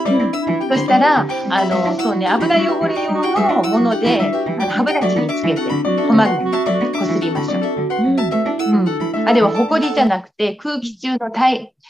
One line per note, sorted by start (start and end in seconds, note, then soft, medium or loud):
0.05 0.16 G3 loud
0.05 0.24 B4 medium
0.05 0.24 D5 loud
0.05 0.16 E5 medium
0.12 0.33 E4 loud
0.19 0.30 C4 medium
0.19 0.32 D4 medium
0.33 0.51 D4 loud
0.33 0.51 E5 medium
0.33 0.44 E6 loud
0.41 0.62 E4 medium
0.47 0.58 E3 loud
0.47 0.65 E4 medium
0.60 0.79 C4 medium
0.60 0.79 G4 medium
0.60 0.71 G5 medium
0.70 0.90 E4 medium
0.74 0.85 D3 medium
0.74 0.92 D4 loud
0.74 0.85 C6 loud
0.88 0.99 G3 loud
0.88 1.06 C4 medium
0.88 1.06 D5 loud
0.98 1.19 E4 medium
0.98 1.20 B4 medium
1.03 1.20 G4 medium
1.16 1.26 D3 medium
1.16 1.34 G4 loud
1.28 1.48 E4 soft
1.28 1.48 C5 loud
1.28 1.47 G5 loud
1.28 1.40 D6 medium
1.44 1.54 G3 medium
1.44 1.61 C4 medium
1.57 1.75 G4 loud
1.57 1.69 E5 medium
1.57 1.68 B5 loud
1.70 1.81 G3 loud
1.70 1.91 F#4 medium
1.70 1.89 B4 medium
1.70 1.81 E5 medium
1.70 1.89 E5 loud
1.85 1.95 D4 medium
1.85 1.98 E4 medium
1.98 2.17 E4 loud
1.98 2.20 F#4 medium
1.98 2.16 F#5 medium
1.98 2.09 E6 loud
2.13 2.23 F#3 loud
2.13 2.30 F#4 medium
2.26 2.44 D4 medium
2.26 2.49 F#4 medium
2.26 2.44 G4 medium
2.26 2.37 F#5 medium
2.40 2.50 E3 medium
2.40 2.58 E4 loud
2.40 2.50 B5 loud
2.53 2.64 G3 loud
2.53 2.71 D4 medium
2.53 2.72 E5 loud
2.58 2.78 F#4 loud
2.68 2.86 G4 medium
2.68 2.85 B4 medium
2.68 2.78 E5 medium
2.82 2.92 E3 medium
2.82 2.99 G4 loud
2.86 3.06 F#4 loud
2.95 3.13 D5 loud
2.95 3.13 G5 loud
2.95 3.05 D6 medium
3.08 3.19 G3 medium
3.08 3.27 D4 medium
3.14 3.35 F#4 loud
3.23 3.40 G4 loud
3.23 3.41 F#5 medium
3.23 3.33 G5 loud
3.36 3.46 G3 loud
3.36 3.54 B4 medium
3.36 3.46 E5 medium
3.36 3.54 E5 loud
3.43 3.64 F#4 loud
3.49 3.60 D4 medium
3.49 3.63 E4 medium
3.63 3.82 E4 loud
3.63 3.82 F#5 medium
3.63 3.74 E6 loud
3.72 3.92 F#4 medium
3.77 3.88 F#3 loud
3.77 3.95 F#4 medium
3.91 4.09 D4 medium
3.91 4.10 G4 medium
3.91 4.01 F#5 medium
4.01 4.15 E3 medium
4.01 4.23 E4 loud
4.01 4.21 F#4 medium
4.01 4.15 B5 loud
4.19 4.29 G3 loud
4.19 4.37 D4 medium
4.19 4.37 E5 loud
4.30 4.50 F#4 medium
4.30 4.50 B4 medium
4.30 4.43 E5 medium
4.34 4.51 G4 medium
4.46 4.57 E3 medium
4.46 4.64 G4 loud
4.59 4.79 F#4 soft
4.59 4.78 D5 loud
4.59 4.79 G5 loud
4.59 4.70 D6 medium
4.74 4.84 G3 medium
4.74 4.92 D4 medium
4.87 5.05 G4 loud
4.87 5.06 F#5 medium
4.87 4.98 G5 loud
5.01 5.12 F#3 loud
5.01 5.21 F#4 medium
5.01 5.20 D5 loud
5.01 5.12 E5 medium
5.15 5.26 B3 medium
5.15 5.28 D4 medium
5.29 5.47 D4 loud
5.29 5.50 F#4 medium
5.29 5.47 E5 medium
5.29 5.39 D6 loud
5.43 5.54 E3 loud
5.43 5.60 E4 medium
5.56 5.74 C4 medium
5.56 5.78 F#4 medium
5.56 5.74 A4 medium
5.56 5.67 F#5 loud
5.69 5.81 D3 medium
5.69 5.88 D4 loud
5.69 5.80 B5 loud
5.84 5.95 F#3 loud
5.84 6.02 C4 medium
5.84 6.08 F#4 medium
5.84 6.02 D5 loud
5.97 6.15 A4 medium
5.97 6.16 A4 medium
5.97 6.08 E5 medium
6.12 6.23 D3 medium
6.12 6.29 F#4 loud
6.12 6.36 F#4 medium
6.24 6.43 B4 loud
6.24 6.43 F#5 loud
6.24 6.35 C6 medium
6.39 6.50 F#3 medium
6.39 6.57 C4 medium
6.45 6.65 F#4 loud
6.52 6.70 F#4 loud
6.52 6.71 E5 medium
6.52 6.63 A5 loud
6.66 6.77 F#3 loud
6.66 6.84 D5 loud
6.66 6.76 E5 medium
6.73 6.94 F#4 loud
6.80 6.91 B3 medium
6.80 6.92 D4 medium
6.93 7.12 D4 loud
6.93 7.12 E5 medium
6.93 7.04 D6 loud
7.02 7.22 F#4 medium
7.08 7.19 E3 medium
7.08 7.26 E4 medium
7.21 7.39 C4 medium
7.21 7.39 A4 medium
7.21 7.32 F#5 medium
7.31 7.51 F#4 medium
7.35 7.46 D3 medium
7.35 7.53 D4 loud
7.35 7.45 B5 loud
7.48 7.60 F#3 loud
7.48 7.67 C4 medium
7.48 7.67 D5 loud
7.60 7.80 F#4 medium
7.60 7.80 A4 medium
7.60 7.81 A4 medium
7.60 7.73 E5 medium
7.77 7.87 D3 medium
7.77 7.94 F#4 loud
7.89 8.09 F#4 soft
7.89 8.08 B4 medium
7.89 8.08 F#5 loud
7.89 8.00 C6 medium
8.04 8.15 F#3 medium
8.04 8.22 C4 medium
8.18 8.36 F#4 loud
8.18 8.30 E5 medium
8.18 8.28 A5 loud
8.31 8.42 A3 loud
8.31 8.52 A4 soft
8.31 8.49 B4 medium
8.31 8.42 E5 medium
8.31 8.50 E5 loud
8.45 8.56 D4 medium
8.45 8.57 E4 medium
8.58 8.77 E4 loud
8.58 8.80 A4 medium
8.58 8.77 F#5 medium
8.58 8.69 E6 loud
8.72 8.83 F#3 loud
8.72 8.90 F#4 medium
8.86 9.04 D4 medium
8.86 9.04 A4 medium
8.86 9.09 A4 medium
8.86 8.97 F#5 medium
9.00 9.11 E3 medium
9.00 9.18 E4 loud
9.00 9.10 B5 loud
9.14 9.24 A3 loud
9.14 9.32 D4 medium
9.14 9.38 A4 medium
9.14 9.32 E5 loud
9.27 9.46 A4 medium
9.27 9.46 B4 medium
9.27 9.38 E5 medium
9.41 9.51 E3 medium
9.41 9.59 A4 medium
9.46 9.67 A4 medium
9.54 9.73 D5 medium
9.54 9.73 A5 loud
9.54 9.65 D6 medium
9.68 9.79 A3 medium
9.68 9.87 D4 medium
9.75 9.95 A4 medium
9.82 10.01 A4 loud
9.82 10.01 F#5 medium
9.82 9.93 A5 loud
9.96 10.06 A3 medium
9.96 10.07 B4 medium
9.96 10.07 E5 medium
10.04 10.07 A4 medium